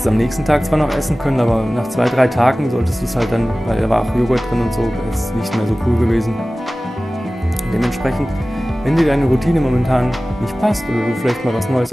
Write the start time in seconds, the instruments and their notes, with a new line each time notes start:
Already playing: analog synth pad E3 B3 F#5 G5
0.04 sub bass E1, cello A3, steel tongue drum G4, tabla ge
0.21 steel tongue drum E5, low conga, cabasa
0.33 cello F#3, steel tongue drum E4, cabasa
0.49 steel tongue drum E5, tabla tin, tabla ge, cabasa
0.62 sub bass E1, steel tongue drum B4, tabla tin, low conga
0.79 steel tongue drum E4, tabla na, cabasa
0.91 steel tongue drum B4, clap, cabasa
1.08 steel tongue drum E4, kick, low conga, cabasa
1.19 sub bass E1, cello G3, steel tongue drum E5, tabla na
1.37 steel tongue drum D4, cabasa
1.48 sub bass E1, cello A3, analog synth pad A4, steel tongue drum B4, kick, low conga, cabasa
1.66 steel tongue drum B3, cabasa
1.77 steel tongue drum G4, tabla na, tabla tin
1.94 cello B3, steel tongue drum E5, low conga, cabasa
2.06 steel tongue drum E4, clap, cabasa
2.23 steel tongue drum E5, cabasa
2.35 cello A3, steel tongue drum B4, low conga, tabla ge
2.52 steel tongue drum E4, cabasa
2.64 cello F#3, steel tongue drum B4, cabasa
2.81 sub bass E2, steel tongue drum E4, low conga, cabasa
2.92 sub bass D1, steel tongue drum E5, kick
3.09 sub bass E1, steel tongue drum D4, cabasa
3.21 steel tongue drum B4, clap, low conga, cabasa
3.38 sub bass E1, steel tongue drum B3, tabla na, cabasa
3.50 cello G3, steel tongue drum G4, tabla na, tabla tin, tabla ge
3.67 sub bass G1, steel tongue drum E5, low conga, cabasa
3.78 cello A3, steel tongue drum E4, kick, cabasa
3.96 sub bass E1, steel tongue drum E5, cabasa
4.08 steel tongue drum B4, kick, tabla na, tabla tin, low conga
4.25 sub bass E1, steel tongue drum E4, cabasa
4.36 cello B3, steel tongue drum B4, clap, cabasa
4.54 steel tongue drum E4, low conga, cabasa
4.65 sub bass E1, steel tongue drum E5, tabla ge
4.83 steel tongue drum D4, cabasa
4.94 cello G3, steel tongue drum B4, low conga, cabasa
5.12 sub bass B1, steel tongue drum B3, clap, tabla tin, tabla ge, cabasa
5.23 sub bass D1, steel tongue drum B4, tabla tin
5.40 steel tongue drum G4, tabla na, low conga, cabasa
5.52 steel tongue drum D4, clap, cabasa
5.69 steel tongue drum E4, kick, cabasa
5.80 sub bass E2, cello G3, steel tongue drum B3, tabla na, low conga
5.98 steel tongue drum E4, cabasa
6.06 sub bass E1, cello B3, steel tongue drum B4, kick
6.10 cello A3, analog synth pad G5, cabasa
6.26 steel tongue drum E4, cabasa
6.38 steel tongue drum E5, tabla na, tabla tin, low conga
6.56 cello B3, steel tongue drum D4, cabasa
6.67 steel tongue drum B4, clap, cabasa
6.84 steel tongue drum B3, low conga, cabasa
6.96 cello A3, steel tongue drum G4, tabla ge
7.13 steel tongue drum E5, cabasa
7.25 cello F#3, steel tongue drum E4, low conga, cabasa
7.42 sub bass E2, steel tongue drum A4, cabasa
7.54 sub bass D1, steel tongue drum B4, kick
7.71 sub bass E1, steel tongue drum E4, low conga, cabasa
7.83 steel tongue drum B4, clap, cabasa
8.00 sub bass E1, steel tongue drum E4, tabla na, cabasa
8.11 cello G3, steel tongue drum E5, tabla na, tabla tin, low conga, tabla ge
8.29 sub bass G1, steel tongue drum D4, cabasa
8.40 cello A3, steel tongue drum B4, kick, cabasa
8.57 sub bass E1, steel tongue drum B3, low conga, cabasa
8.69 steel tongue drum G4, kick, tabla na, tabla tin
8.86 sub bass E1, cello B3, steel tongue drum E5, cabasa
8.98 steel tongue drum E4, clap, low conga, cabasa
9.16 steel tongue drum A4, cabasa
9.27 sub bass E1, cello A3, steel tongue drum B4, tabla ge
9.44 steel tongue drum E4, low conga, cabasa
9.56 cello F#3, steel tongue drum B4, cabasa
9.73 steel tongue drum E4, tabla tin, tabla ge, cabasa
9.84 sub bass E1, steel tongue drum E5, tabla tin, low conga
10.01 steel tongue drum D4, tabla na, cabasa
10.13 cello G3, steel tongue drum B4, clap, cabasa
10.30 steel tongue drum B3, kick, low conga, cabasa
10.42 sub bass E1, steel tongue drum G4, tabla na
10.59 steel tongue drum E5, cabasa
10.71 sub bass E1, cello D4, steel tongue drum E4, analog synth pad A4, kick, low conga, cabasa
10.88 steel tongue drum A4, cabasa
11.00 steel tongue drum B4, tabla na, tabla tin
11.17 steel tongue drum E4, low conga, cabasa
11.28 cello C4, steel tongue drum B4, clap, cabasa
11.46 cello B3, steel tongue drum E4, cabasa
11.58 steel tongue drum E5, low conga, tabla ge
11.75 steel tongue drum D4, cabasa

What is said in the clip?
es am nächsten Tag zwar noch essen können, aber nach zwei, drei Tagen solltest du es halt dann, weil da war auch Joghurt drin und so, ist nicht mehr so cool gewesen. Und dementsprechend Wenn dir deine Routine momentan nicht passt oder du vielleicht mal was Neues